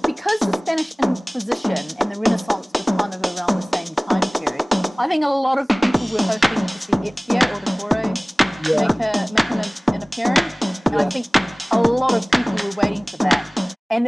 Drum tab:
CC |----------------|----------------|----------------|x---------------|
HH |--o---o---o---o-|--o---o---o---o-|--o---o---------|--o---o---o---o-|
SH |xx-xxx-xxx-xxx-x|xx-xxx-xxx-xxx-x|xx-xxx-x--------|xx-xxx-xxx-xxx-x|
CP |----------------|----------------|----------------|----x-------x---|
SD |----------------|----------------|--------------oo|----------------|
T2 |---o----o----o--|--o----o----o---|-o----o---------|--o--o--o--o--o-|
BD |o---o---o---o---|o-o-o-o-o-o-o-o-|oooooooo--------|o---o---o---o---|

CC |----------------|----------------|----------------|
HH |--o---o---o---o-|--o---o---o---o-|--o---o---o---o-|
SH |xx-xxx-xxx-xxx-x|xx-xxx-xxx-xxx-x|xx-xxx-xxx-xxx-x|
CP |----x-x-----x---|----x-------x---|----x-x-----x---|
SD |----------------|----------------|----------------|
T2 |-o--o--o--o--o--|o--o--o--o--o--o|--o--o--o--o--o-|
BD |o---o---o---o---|o---o---o---o---|o---o---o---o---|